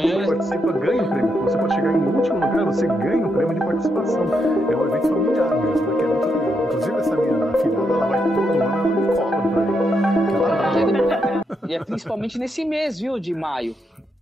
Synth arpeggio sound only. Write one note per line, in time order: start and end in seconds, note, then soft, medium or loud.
0.04 0.15 E4 loud
0.16 0.20 G4 medium
0.28 0.35 B4 medium
0.40 0.47 E5 medium
0.51 0.56 G5 loud
0.64 0.74 E4 medium
0.75 0.82 G4 medium
0.88 0.92 B4 medium
0.99 1.10 E5 medium
1.11 1.22 G5 medium
1.23 1.34 E4 loud
1.35 1.42 G4 medium
1.47 1.54 B4 medium
1.59 1.63 E5 medium
1.71 1.75 G5 loud
1.83 1.90 E4 medium
1.94 2.05 E4 loud
2.07 2.11 G4 medium
2.18 2.25 B4 medium
2.30 2.37 E5 medium
2.42 2.46 G5 loud
2.54 2.64 E4 loud
2.66 2.73 G4 medium
2.78 2.82 B4 medium
2.90 3.00 E5 medium
3.02 3.12 G5 medium
3.13 3.24 E4 loud
3.25 3.32 G4 medium
3.37 3.44 B4 medium
3.49 3.53 E5 medium
3.61 3.65 G5 loud
3.73 3.80 E4 medium
3.85 3.95 D#4 loud
3.97 4.01 G4 medium
4.09 4.16 A#4 medium
4.21 4.28 C5 medium
4.32 4.37 D#5 loud
4.45 4.55 D#4 loud
4.56 4.63 G4 medium
4.68 4.73 A#4 medium
4.80 4.91 C5 medium
4.92 5.02 D#5 medium
5.04 5.15 D#4 loud
5.16 5.23 G4 medium
5.28 5.35 A#4 medium
5.40 5.44 C5 medium
5.51 5.56 D#5 loud
5.64 5.70 D#4 medium
5.75 5.86 D#4 loud
5.87 5.92 G4 medium
5.99 6.06 A#4 medium
6.11 6.18 C5 medium
6.23 6.27 D#5 loud
6.35 6.45 D#4 loud
6.47 6.54 G4 medium
6.59 6.63 A#4 medium
6.71 6.81 C5 medium
6.83 6.93 D#5 medium
6.94 7.01 D#5 medium
7.06 7.13 D#4 medium
7.18 7.25 A#4 medium
7.30 7.37 D#4 medium
7.42 7.49 D#5 medium
7.54 7.61 C5 loud
7.66 7.76 E4 medium
7.78 7.82 G4 medium
7.90 7.97 B4 medium
8.02 8.09 E5 medium
8.13 8.18 G5 medium
8.25 8.36 E4 medium
8.37 8.44 G4 medium
8.49 8.53 B4 medium
8.61 8.72 E5 medium
8.73 8.83 G5 medium
8.85 8.95 E4 loud
8.97 9.04 G4 medium
9.09 9.16 B4 medium
9.21 9.25 E5 medium
9.32 9.37 G5 loud
9.45 9.51 E4 medium
9.56 9.67 E4 loud
9.68 9.73 G4 medium
9.80 9.87 B4 medium
9.92 9.99 E5 medium
10.04 10.08 G5 loud
10.16 10.26 E4 loud
10.28 10.35 G4 medium
10.40 10.44 B4 medium
10.52 10.62 E5 medium
10.64 10.74 G5 medium
10.75 10.86 E4 loud
10.87 10.94 G4 medium
10.99 11.06 B4 medium
11.11 11.15 E5 medium
11.23 11.27 G5 loud
11.35 11.42 E4 medium